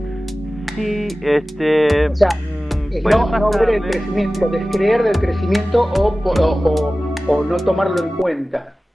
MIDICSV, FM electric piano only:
0, 0, Header, 1, 2, 480
1, 0, Start_track
1, 0, Tempo, 810811
1, 1845, Time_signature, 4, 2, 24, 8
1, 4865, End_track
2, 0, Start_track
2, 0, Title_t, "FM electric piano"
2, 0, Program_c, 0, 5
2, 0, Control_c, 0, 64, 127
2, 0, Note_on_c, 0, 52, 70
2, 0, Note_on_c, 0, 54, 66
2, 0, Note_on_c, 0, 57, 61
2, 0, Note_on_c, 0, 61, 66
2, 0, Note_on_c, 0, 66, 80
2, 1568, Note_off_c, 0, 52, 0
2, 1575, Note_off_c, 0, 54, 0
2, 1582, Note_off_c, 0, 57, 0
2, 1589, Note_off_c, 0, 61, 0
2, 1596, Note_off_c, 0, 66, 0
2, 1821, Note_on_c, 0, 52, 71
2, 1835, Note_on_c, 0, 55, 68
2, 1849, Note_on_c, 0, 59, 62
2, 1853, Control_c, 0, 64, 0
2, 1864, Note_on_c, 0, 62, 64
2, 1877, Note_on_c, 0, 66, 78
2, 1961, Control_c, 0, 64, 127
2, 3729, Note_off_c, 0, 52, 0
2, 3736, Note_off_c, 0, 55, 0
2, 3743, Note_off_c, 0, 59, 0
2, 3744, Note_on_c, 0, 52, 73
2, 3751, Note_off_c, 0, 62, 0
2, 3757, Note_off_c, 0, 66, 0
2, 3757, Note_on_c, 0, 57, 64
2, 3771, Note_on_c, 0, 61, 68
2, 3772, Control_c, 0, 64, 0
2, 3786, Note_on_c, 0, 62, 65
2, 3799, Note_on_c, 0, 66, 78
2, 3879, Control_c, 0, 64, 127
2, 4865, Note_off_c, 0, 52, 0
2, 4865, Note_off_c, 0, 57, 0
2, 4865, Note_off_c, 0, 61, 0
2, 4865, Note_off_c, 0, 62, 0
2, 4865, Note_off_c, 0, 66, 0
2, 4865, End_track
0, 0, End_of_file